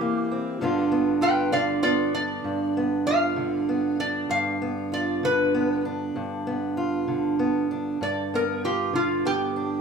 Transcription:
Already playing: E3 C4 E4 G4
0.01 A#3
0.31 C4
0.61 G2 D3 B3 D4 F4
0.92 B3
1.21 F4 B4 G5
1.52 D3 D5 F5
1.83 B3 F4 D5
2.14 D4 D5
2.44 G2
2.77 B3
3.07 F4 F5
3.36 D3
3.69 B3
4.00 D4 D5
4.29 G2 F5
4.62 B3
4.92 F4 D5
5.23 D3 B4
5.54 B3
5.85 D4
6.16 G2
6.47 B3
6.77 F4
7.08 D3
7.39 B3
7.71 D4
8.01 G2 D5
8.34 B3 A#4
8.64 F4 G4
8.93 D3 F4
9.25 B3 G4
9.56 D4

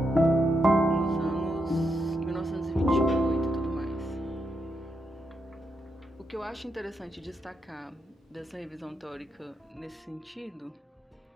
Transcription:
Already playing: C2 G2 C3 C5 F#5
0.15 E3 E5
0.64 G3 E5 G5 C6
1.70 E3
2.75 C2
2.80 G2
2.85 C4 C6
2.91 E4
2.96 G4
3.01 E5

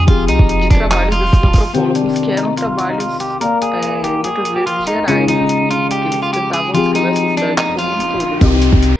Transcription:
Already playing: G#3 C#4
0.07 F1 F3 C4 F4 G4 G#4, kick, closed hi-hat
0.28 C2 D#4, closed hi-hat
0.39 F1, kick
0.49 closed hi-hat
0.70 F1 D4, kick, closed hi-hat
0.91 D#4, clap, closed hi-hat
1.12 F4, closed hi-hat
1.33 F1, kick, closed hi-hat
1.43 kick
1.53 kick, open hi-hat
1.73 C3 D#3 C4 G4, closed hi-hat
1.95 D4, closed hi-hat
2.16 closed hi-hat
2.37 D#4, closed hi-hat
2.57 F4, closed hi-hat
2.79 closed hi-hat
2.89 D#4
3.00 F4, closed hi-hat
3.20 G4, closed hi-hat
3.40 A#3 A#4 D5 F5, closed hi-hat
3.62 G#4, closed hi-hat
3.83 closed hi-hat
4.04 G4, closed hi-hat
4.24 G#4, closed hi-hat
4.45 closed hi-hat
4.56 G4
4.66 F4, closed hi-hat
4.87 D#4, closed hi-hat
5.07 C#3 G#3 C#4 F4, closed hi-hat
5.28 D#4, closed hi-hat
5.49 closed hi-hat
5.70 F4, closed hi-hat
5.91 G4, closed hi-hat
6.12 closed hi-hat
6.22 F4
6.33 G4, closed hi-hat
6.53 G#4, closed hi-hat
6.73 F3 C4 F4 G4 G#4, closed hi-hat, riser
6.95 D#4, closed hi-hat
7.16 closed hi-hat
7.37 D4, closed hi-hat
7.57 D#4, clap, closed hi-hat
7.79 F4, closed hi-hat
8.00 closed hi-hat
8.20 closed hi-hat
8.40 C2 C3 C4 D#4 G4, kick, closed hi-hat, downlifter
8.62 closed hi-hat
8.73 C2, kick
8.83 closed hi-hat

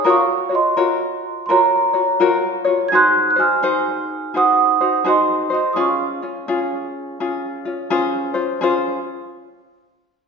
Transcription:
0.04 F4 F#4 A#4 C#5 D#6
0.09 F5 C#6
0.49 F4 F#4 C#5
0.55 D#5 C6
0.77 F4 F#4 A#4 C#5
1.46 F4 A#4 C6
1.50 F#4 C#5 A#5
1.93 F4 F#4 C#5
2.20 F4 F#4 A#4 C#5
2.65 F4 F#4 C#5
2.88 G#4 G#6
2.93 D#4 F#4 C5 C6 F#6
3.31 F#6
3.36 D#4 F#4 C5 G#5
3.40 F6
3.62 D#4 F#4 G#4 C5
4.34 D#4 F#4 G#4 C5 F#5 D#6
4.81 D#4 F#4 C5
5.04 D#4 F#4 G#4 C5 D#5
5.08 C6
5.50 D#4 F#4 C5 D#5
5.55 C6
5.73 C#4 F4 G#4 D#6
5.79 F5 C#6
6.22 C#4 F4
6.48 C#4 F4 G#4
7.20 C#4 F4 G#4
7.65 C#4 F4
7.90 C#4 F4 G#4 C5
8.34 C#4 F4 C5
8.61 C#4 F4 G#4 C5

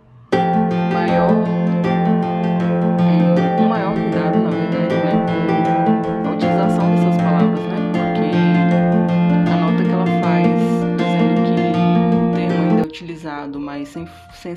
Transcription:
0.32 F2 G4
0.53 A3
0.71 F3
0.91 G4
1.08 F2
1.29 A3
1.45 F3
1.67 C4
1.84 F2 G4
2.05 A3
2.22 F3
2.43 G4
2.60 F2
2.81 A3
2.98 F3
3.20 C4
3.36 F2 G4
3.58 A3
3.75 E3
3.96 G4
4.12 F2
4.33 A3
4.51 E3
4.72 C4
4.90 F2 G4
5.11 A3
5.27 E3
5.49 G4
5.65 F2
5.86 A3
6.03 F2
6.24 D4
6.41 F2 F4
6.63 A3
6.80 F3
7.01 F4
7.19 F2
7.39 A3
7.57 F3
7.77 D4
7.94 F2 F4
8.15 A3
8.32 F3
8.54 F4
8.71 F2
8.92 A3
9.08 F3
9.29 D4
9.46 F3 F4
9.68 A#3
9.85 A#3
10.06 F4
10.23 F3
10.44 A#3
10.61 A#3
10.81 D4
10.99 F3 F4
11.19 A#3
11.36 A#3
11.57 F4
11.74 F3
11.95 A#3
12.12 A#3
12.33 D4
12.49 F2 G4
12.70 A3

